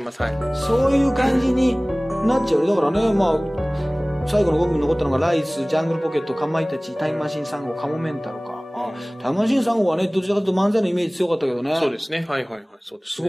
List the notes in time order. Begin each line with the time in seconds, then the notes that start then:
0.20 B1 D3 B3 B4 C#5 D5 F#5
0.41 F#3 D5 E6
0.62 D3 C#5 D6
0.83 B1 D3 B4
1.05 D3
1.26 F#3 A#4
1.47 F#3 B4
1.68 F#3
1.89 E1 E3 E4 C#5 G5
2.10 G3 D5 C#6
2.31 E3 C#5 B5
2.52 E3 B4
2.74 E3
2.95 E1 G3 A#4 E6
3.16 G3 B4
3.37 G3
3.58 B1 D3 B3 C#5 D5 F#5
3.79 F#3 D5
4.00 D3 C#5
4.21 B1 D3 B4
4.42 D3
4.63 F#3 A#4
4.85 F#3 B4
5.06 F#2 F#3
5.27 F#3 F#4 A#4 C#5
5.48 D5
5.69 C#5
5.90 B4
6.32 A#4
6.54 C#5
6.96 B2 B3 F#4 D5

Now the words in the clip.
ります。はい。そういう感じになっちゃうね。だからね、まあ、最後の5組に残ったのが、ライス、ジャングルポケット、かまいたち、タイムマシーン3号、カモメンタルか。あタイムマシーン3号はね、どちらかというと漫才のイメージ強かったけどね。そうですね。はいはいはい。そうですね。